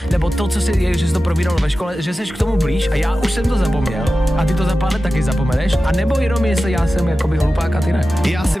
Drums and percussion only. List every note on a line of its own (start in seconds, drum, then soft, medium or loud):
0.11 kick loud
0.11 closed hi-hat medium
0.32 closed hi-hat medium
0.52 closed hi-hat medium
0.73 kick loud
0.73 closed hi-hat medium
0.94 closed hi-hat medium
1.15 closed hi-hat medium
1.36 closed hi-hat soft
1.43 closed hi-hat medium
1.50 closed hi-hat medium
1.57 kick loud
1.57 snare medium
2.40 kick loud
2.40 closed hi-hat medium
2.61 closed hi-hat medium
2.82 closed hi-hat medium
3.03 closed hi-hat medium
3.24 snare loud
3.24 closed hi-hat medium
3.44 kick loud
3.44 closed hi-hat medium
3.65 closed hi-hat medium
3.86 cross-stick loud
3.86 closed hi-hat medium
4.07 kick loud
4.07 closed hi-hat medium
4.27 closed hi-hat medium
4.48 closed hi-hat medium
4.69 closed hi-hat medium
4.90 snare loud
4.90 closed hi-hat medium
5.11 closed hi-hat medium
5.32 closed hi-hat medium
5.52 kick medium
5.52 closed hi-hat medium
5.73 kick loud
5.73 closed hi-hat medium
5.94 closed hi-hat medium
6.15 closed hi-hat medium
6.36 closed hi-hat medium
6.57 snare loud
6.57 closed hi-hat medium
6.78 kick loud
6.78 closed hi-hat medium
6.99 closed hi-hat medium
7.19 cross-stick loud
7.19 closed hi-hat medium
7.40 kick loud
7.40 closed hi-hat medium
7.61 closed hi-hat medium
7.82 closed hi-hat medium
8.03 closed hi-hat soft
8.10 closed hi-hat medium
8.17 closed hi-hat medium
8.24 snare loud
8.24 closed hi-hat medium
8.44 kick loud
8.44 closed hi-hat medium
8.51 closed hi-hat medium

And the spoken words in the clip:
nebo to, co si, je, že jsi to probíral ve škole, že jsi k tomu blíž a já už jsem to zapomněl a ty to za pár let taky zapomeneš, a nebo jenom jestli já jsem jakoby hlupák a ty ne. Já si